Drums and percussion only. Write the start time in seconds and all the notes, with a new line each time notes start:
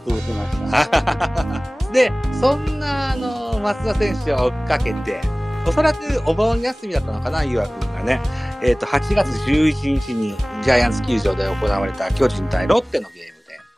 0.09 kick, crash
0.52 kick, cross-stick, closed hi-hat
0.78 closed hi-hat
0.95 kick, cross-stick, closed hi-hat
1.37 kick, closed hi-hat
1.64 closed hi-hat
1.80 kick, closed hi-hat
2.24 kick, closed hi-hat
2.51 closed hi-hat
2.67 kick, cross-stick, closed hi-hat
3.09 kick, open hi-hat
3.36 closed hi-hat
3.52 kick, closed hi-hat
3.95 kick, closed hi-hat
4.21 closed hi-hat
4.38 kick, cross-stick, closed hi-hat
4.80 kick, closed hi-hat
5.07 closed hi-hat
5.23 kick, closed hi-hat
5.66 kick, closed hi-hat
5.94 closed hi-hat
6.10 kick, cross-stick, closed hi-hat
6.52 kick, open hi-hat
6.78 closed hi-hat
6.95 kick, closed hi-hat
7.38 kick, closed hi-hat
7.64 closed hi-hat
7.81 kick, cross-stick, closed hi-hat
8.24 kick, closed hi-hat
8.52 closed hi-hat
8.67 kick, closed hi-hat
9.10 kick, closed hi-hat
9.38 closed hi-hat
9.53 kick, cross-stick, closed hi-hat
9.96 kick, open hi-hat
10.22 closed hi-hat
10.39 kick, closed hi-hat
10.82 kick, closed hi-hat
11.08 closed hi-hat
11.25 kick, cross-stick, closed hi-hat
11.67 kick, closed hi-hat
11.94 closed hi-hat
12.10 kick, closed hi-hat
12.53 kick, closed hi-hat